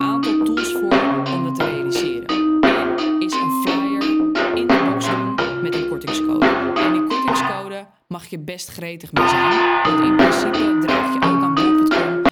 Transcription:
Already playing: vibraphone C#4
0.23 vibraphone D#4, closed hi-hat
0.40 analog synth bass C#2
0.57 vibraphone F4, closed hi-hat
0.75 analog synth bass G#1
0.91 analog synth bass C#2, vibraphone C#4, snare, closed hi-hat
1.09 analog synth bass C#3
1.26 vibraphone C4, closed hi-hat
1.60 analog synth bass C2, vibraphone F4, kick, closed hi-hat
1.95 analog synth bass C2, closed hi-hat
2.29 analog synth bass C2, vibraphone D#4, closed hi-hat
2.63 analog synth bass D#2, vibraphone F4, snare, closed hi-hat
2.98 vibraphone D#4, closed hi-hat
3.32 vibraphone C4, closed hi-hat
3.67 analog synth bass A#1, vibraphone C#4, closed hi-hat
4.01 vibraphone D#4, closed hi-hat
4.19 analog synth bass A#1
4.35 vibraphone F4, snare, closed hi-hat
4.53 analog synth bass F2
4.70 analog synth bass A#1, vibraphone C#4, snare, closed hi-hat
4.87 analog synth bass A#2
5.04 vibraphone C4, snare, closed hi-hat
5.38 analog synth bass C#2, vibraphone F4, kick, closed hi-hat
5.72 analog synth bass C#2, closed hi-hat
6.07 analog synth bass C#2, vibraphone D#4, closed hi-hat
6.42 analog synth bass F2, vibraphone F4, snare, closed hi-hat
6.76 vibraphone D#4, snare, closed hi-hat
7.10 vibraphone C4, closed hi-hat
7.28 kick, crash
9.16 analog synth bass F2, vibraphone F4, kick, crash
9.51 closed hi-hat
9.85 vibraphone D#4, kick, closed hi-hat
10.03 analog synth bass F2
10.19 vibraphone F4, snare, closed hi-hat
10.37 analog synth bass C2
10.53 analog synth bass F2, vibraphone D#4, closed hi-hat
10.88 analog synth bass F2, vibraphone C4, snare, closed hi-hat
11.22 analog synth bass F3, vibraphone C#4, kick, closed hi-hat
11.56 analog synth bass C2, vibraphone D#4, closed hi-hat
11.91 vibraphone F4, snare, closed hi-hat
12.25 analog synth bass G2, snare, closed hi-hat

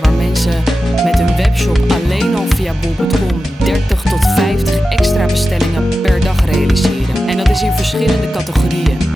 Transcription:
0.02 fretless electric bass A#1, tine electric piano F3 A#3 C#4 G#4 C5, kick, ride, muted conga
0.07 tine electric piano C#5
0.35 tine electric piano B4, hi-hat pedal, ride
0.52 ride
0.66 tine electric piano C#5, snare, ride, muted conga
0.82 tine electric piano F3 A#3 C#4 G#4, snare
0.94 tine electric piano E5, hi-hat pedal, ride
0.98 tine electric piano F5
1.14 fretless electric bass F2, kick, snare, ride
1.28 fretless electric bass A#1, ride, muted conga, high conga
1.45 kick
1.59 tine electric piano F3 A#3 C#4 G#4, hi-hat pedal, ride, muted conga
1.76 kick, ride
1.89 snare, ride, high conga
2.05 fretless electric bass C#2, snare
2.20 tine electric piano F3 A#3 C#4 A#4, hi-hat pedal, ride, high conga
2.36 muted fretless electric bass stroke, ride
2.51 fretless electric bass G#1, kick, ride, muted conga
2.67 fretless electric bass F#1
2.83 hi-hat pedal, ride
2.99 tine electric piano F#3 B3 C#4 A#4
3.13 fretless electric bass G#1, snare, ride, muted conga, high conga
3.30 kick
3.43 muted fretless electric bass stroke, hi-hat pedal, ride, low conga
3.59 fretless electric bass G#1, tine electric piano F#3 B3 C#4 A#4, snare, ride
3.73 fretless electric bass G1, ride, muted conga
3.92 kick
4.05 fretless electric bass B1, tine electric piano A5, hi-hat pedal, ride, muted conga, high conga
4.22 fretless electric bass G2, tine electric piano F#5, kick
4.37 tine electric piano F3 B3 C#4 G4 G5, snare, ride, high conga
4.51 fretless electric bass F1, tine electric piano B4
4.66 fretless electric bass A1, tine electric piano D5, hi-hat pedal, ride
4.83 fretless electric bass G1, tine electric piano F5
4.98 fretless electric bass F#1, tine electric piano F#3 A#3 F4 G#4 D#5, kick, ride, muted conga
5.29 hi-hat pedal, ride
5.46 ride
5.60 snare, ride, muted conga
5.76 tine electric piano F#3 A#3 F4 A#4
5.92 hi-hat pedal, ride
6.08 fretless electric bass C#2, kick, snare, ride
6.21 fretless electric bass F#1, ride, muted conga, high conga
6.39 kick
6.51 tine electric piano F#3 A#3 F4 A#4, hi-hat pedal, ride, muted conga
6.70 kick, ride
6.84 snare, ride, high conga
7.00 fretless electric bass A#1, snare
7.13 tine electric piano F#3 A#3 F4 G#4 F5, hi-hat pedal, ride, high conga
7.31 muted fretless electric bass stroke, ride
7.46 fretless electric bass B1, tine electric piano F#5, kick, ride, muted conga
7.61 fretless electric bass A1
7.77 tine electric piano D#5, snare, hi-hat pedal, ride
7.92 tine electric piano D#3 B3 C#4 A4
8.06 fretless electric bass B1, tine electric piano D#5, snare, ride, muted conga, high conga
8.38 muted fretless electric bass stroke, hi-hat pedal, ride, low conga
8.55 fretless electric bass B1, tine electric piano D#3 B3 C#4 F4, kick, snare, ride
8.69 ride, muted conga
8.86 muted fretless electric bass stroke, kick
9.00 fretless electric bass D#2, hi-hat pedal, ride, muted conga, high conga

